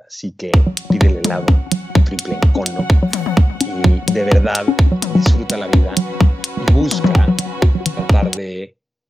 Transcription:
0.54 8.37 C#4 medium
0.54 kick loud
0.63 0.70 F#3 loud
0.63 8.37 F#4 medium
0.77 closed hi-hat medium
0.90 0.93 F#3 loud
0.95 4.76 F#5 medium
1.01 kick loud
1.24 1.28 G#3 medium
1.24 closed hi-hat medium
1.24 high tom medium
1.48 1.52 C#4 medium
1.48 kick loud
1.72 1.76 F#3 medium
1.72 closed hi-hat medium
1.95 1.99 F#3 loud
1.95 kick loud
2.19 closed hi-hat medium
2.32 2.35 G#3 medium
2.42 kick loud
2.55 2.59 C#4 medium
2.66 closed hi-hat medium
2.79 2.82 F#3 loud
2.90 kick loud
3.03 3.06 F#3 loud
3.13 closed hi-hat medium
3.13 high tom medium
3.26 high tom medium
3.37 3.41 G#3 medium
3.37 kick loud
3.61 3.65 C#4 medium
3.61 closed hi-hat medium
3.84 3.88 F#3 loud
3.84 kick loud
4.08 4.12 F#3 loud
4.08 closed hi-hat medium
4.31 kick loud
4.44 4.48 G#3 medium
4.55 closed hi-hat loud
4.68 4.71 C#4 medium
4.73 8.37 B4 medium
4.79 kick loud
4.92 4.95 F#3 loud
5.02 closed hi-hat medium
5.02 high tom medium
5.15 5.18 F#3 loud
5.26 kick loud
5.50 5.54 G#3 medium
5.50 closed hi-hat medium
5.73 5.77 C#4 medium
5.73 kick loud
5.97 6.01 F#3 loud
5.97 closed hi-hat medium
6.20 6.24 F#3 loud
6.20 kick loud
6.44 closed hi-hat medium
6.57 6.60 G#3 medium
6.68 kick loud
6.81 6.84 C#4 medium
6.91 closed hi-hat medium
6.91 high tom medium
7.04 7.07 F#3 loud
7.04 high tom medium
7.15 kick loud
7.28 7.31 F#3 loud
7.39 7.43 F#3 medium
7.39 closed hi-hat medium
7.62 7.66 F#4 loud
7.62 kick loud
7.75 7.78 F#3 medium
7.86 7.90 E3 medium
7.86 closed hi-hat medium
7.99 8.02 F#3 medium
8.09 kick loud
8.22 8.26 F#3 loud
8.33 closed hi-hat medium

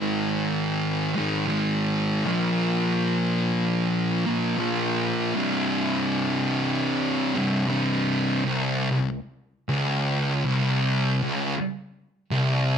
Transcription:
0.00 1.13 G#2 loud
0.00 1.14 D#3 loud
0.00 1.14 G#3 medium
1.16 1.46 G#2 medium
1.16 1.46 D#3 medium
1.16 1.45 G#3 medium
1.47 2.23 G#2 medium
1.47 2.24 D#3 medium
1.47 2.24 G#3 medium
2.24 4.23 A#2 medium
2.24 4.24 F3 medium
2.24 4.25 A#3 medium
4.26 4.55 A#2 medium
4.26 4.57 F3 medium
4.26 4.55 A#3 loud
4.57 5.33 A#2 medium
4.57 5.34 F3 medium
4.57 5.35 A#3 medium
5.35 7.34 C2 medium
5.35 7.34 G2 loud
5.35 7.34 C3 loud
7.35 7.66 C2 medium
7.35 7.66 G2 medium
7.35 7.65 C3 medium
7.67 8.43 C2 medium
7.67 8.44 G2 medium
7.67 8.44 C3 medium
8.44 8.90 C2 loud
8.91 9.16 C2 medium
9.69 10.45 C#2 loud
10.45 11.22 C2 loud
11.23 11.53 C#2 loud
12.31 12.78 C2 loud

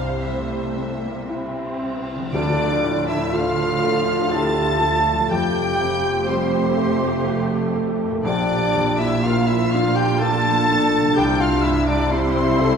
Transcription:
0.00 2.09 C2 medium
0.00 2.30 C2 medium
0.00 0.56 G2 soft
0.00 2.09 C3 medium
0.00 1.96 G3 medium
0.00 0.76 C4 medium
0.00 1.96 C4 medium
0.00 1.78 C5 medium
0.00 0.20 F5 loud
0.22 1.09 G3 soft
0.22 0.99 A3 medium
0.22 1.82 E5 medium
0.76 1.61 C4 soft
1.03 1.29 A#3 medium
1.29 2.33 C4 medium
1.29 2.13 E4 soft
1.82 2.34 C4 soft
2.15 5.27 D3 medium
2.20 5.12 F3 soft
2.24 5.20 A3 soft
2.29 5.27 D2 medium
2.29 3.79 D3 loud
2.29 5.27 F3 medium
2.29 5.25 F4 soft
2.29 5.27 F4 medium
2.29 3.10 D5 medium
2.29 3.05 D6 loud
2.33 5.28 D2 medium
2.33 5.28 D3 medium
2.33 3.09 D4 medium
2.33 3.30 F4 medium
2.33 3.05 D5 medium
2.33 tam-tam medium
2.84 3.64 A2 medium
3.07 3.33 E4 medium
3.07 3.35 E5 medium
3.07 3.34 E5 medium
3.07 3.34 E6 medium
3.31 4.13 F3 medium
3.31 4.31 F4 medium
3.31 4.32 A4 medium
3.31 4.32 F5 medium
3.31 4.33 F6 loud
3.83 4.62 A3 medium
4.30 5.12 E4 medium
4.30 4.83 G4 medium
4.30 5.30 A4 medium
4.30 5.30 A5 loud
4.30 5.32 A5 medium
4.30 5.32 A6 loud
4.81 5.31 A3 medium
4.81 7.27 F4 medium
5.13 9.03 F3 medium
5.17 8.23 G3 medium
5.22 8.25 A3 medium
5.27 8.21 F2 medium
5.27 8.20 F4 soft
5.27 6.27 G5 medium
5.31 8.26 F1 medium
5.31 8.26 F2 medium
5.31 8.22 A3 medium
5.31 6.29 G4 loud
5.31 8.22 G4 medium
5.31 6.28 G5 loud
5.31 6.28 G6 loud
5.80 6.59 C3 medium
6.27 7.07 G3 medium
6.27 7.75 C4 medium
6.27 7.76 C5 medium
6.27 7.74 C5 medium
6.27 7.76 C6 medium
6.77 7.56 A3 medium
7.26 8.05 F4 medium
7.26 8.24 A4 medium
7.76 8.25 A3 medium
8.08 11.14 A#2 medium
8.12 11.16 A#3 medium
8.17 11.18 D4 medium
8.21 11.14 A#1 medium
8.21 11.15 A#1 medium
8.21 11.14 A#3 medium
8.21 9.01 D4 medium
8.21 11.20 F4 medium
8.21 11.14 F4 medium
8.21 9.01 D5 medium
8.21 8.96 D5 loud
8.25 11.15 A#2 medium
8.25 9.25 G4 medium
8.25 8.96 D6 loud
8.75 9.54 F2 medium
8.99 9.25 E4 medium
8.99 9.24 E5 medium
8.99 9.24 E6 loud
9.23 10.03 A#3 medium
9.23 9.49 F4 medium
9.23 10.22 F4 medium
9.23 9.48 F5 medium
9.23 9.49 F5 medium
9.23 9.49 F6 loud
9.47 9.73 E4 medium
9.47 9.73 E5 medium
9.47 9.73 E6 loud
9.70 10.51 D4 medium
9.70 9.97 F4 medium
9.70 9.97 F5 medium
9.70 9.98 F5 medium
9.70 9.96 F6 loud
9.94 10.21 G4 medium
9.94 10.20 G5 loud
9.94 10.22 G5 medium
9.94 10.20 G6 loud
10.19 11.94 D4 medium
10.19 10.99 F4 medium
10.19 11.18 A4 loud
10.19 11.15 A5 loud
10.19 11.19 A5 loud
10.19 11.17 A6 loud
10.70 11.19 D4 medium
11.01 12.77 C3 medium
11.05 12.77 G3 medium
11.09 12.77 G4 medium
11.16 12.77 C2 medium
11.16 12.77 C3 medium
11.16 12.77 G3 medium
11.16 12.77 E4 medium
11.16 11.42 G4 medium
11.16 11.42 G5 medium
11.16 11.43 G5 medium
11.16 11.41 G6 loud
11.40 11.67 F4 medium
11.40 11.65 F5 loud
11.40 11.66 F5 medium
11.40 11.66 F6 loud
11.63 12.42 G2 medium
11.63 11.87 E4 medium
11.63 11.89 E5 medium
11.63 11.90 E5 medium
11.63 11.88 E6 loud
11.86 12.13 D4 medium
11.86 12.14 D5 medium
11.86 12.13 D5 loud
11.86 12.12 D6 loud
12.10 12.77 G3 medium
12.10 12.77 C4 medium
12.10 12.60 E4 medium
12.10 12.77 C5 loud
12.10 12.77 C6 loud
12.59 12.77 E4 medium
12.59 12.77 A4 loud

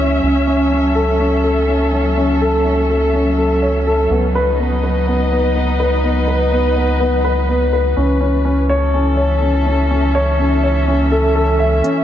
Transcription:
0.00 0.20 C#2 medium
0.00 0.23 E3 medium
0.00 0.23 C#4 medium
0.00 5.04 C#4 medium
0.00 0.23 G#4 medium
0.00 0.25 C#5 medium
0.00 4.09 E5 medium
0.23 4.07 C#2 medium
0.23 7.97 F#3 medium
0.23 0.45 C#4 medium
0.47 0.61 C#4 medium
0.54 5.16 A4 medium
0.71 0.85 C#4 medium
0.95 1.18 A4 medium
1.19 1.42 C#4 medium
1.44 1.67 A4 medium
1.68 1.91 C#4 medium
1.92 2.06 C#4 medium
2.17 2.30 C#4 medium
2.41 2.64 A4 medium
2.65 2.88 C#4 medium
2.90 3.12 A4 medium
3.14 3.36 C#4 medium
3.38 3.61 A4 medium
3.62 3.76 C#5 medium
3.87 4.09 A4 medium
4.10 7.95 C#2 medium
4.10 4.24 B3 medium
4.20 7.97 D#4 medium
4.29 8.65 B4 medium
4.35 4.58 B4 medium
4.42 7.97 D#5 medium
4.59 4.82 B3 medium
4.83 5.06 B4 medium
5.07 5.30 B3 medium
5.31 5.45 B3 medium
5.55 5.69 B3 medium
5.80 6.02 B4 medium
6.04 6.27 B3 medium
6.28 6.51 B4 medium
6.52 6.75 B3 medium
6.76 6.90 B3 medium
7.00 7.14 B3 medium
7.24 7.47 B4 medium
7.49 7.72 B3 medium
7.73 7.96 B4 medium
7.96 11.82 C#2 medium
7.96 12.03 E3 medium
7.96 8.19 C#4 medium
8.21 8.35 C#4 medium
8.35 12.03 C#4 medium
8.45 8.59 C#4 medium
8.69 8.92 C#5 medium
8.75 11.84 A4 medium
8.94 9.17 C#4 medium
9.16 9.40 C#5 medium
9.16 12.03 E5 medium
9.42 9.65 C#4 medium
9.66 9.80 C#4 medium
9.91 10.04 C#4 medium
10.15 10.38 C#5 medium
10.39 10.62 C#4 medium
10.63 10.86 C#5 medium
10.87 11.10 C#4 medium
11.12 11.34 A4 medium
11.35 11.58 A4 medium
11.59 11.82 E5 medium
11.84 11.98 C#4 medium
11.84 closed hi-hat soft

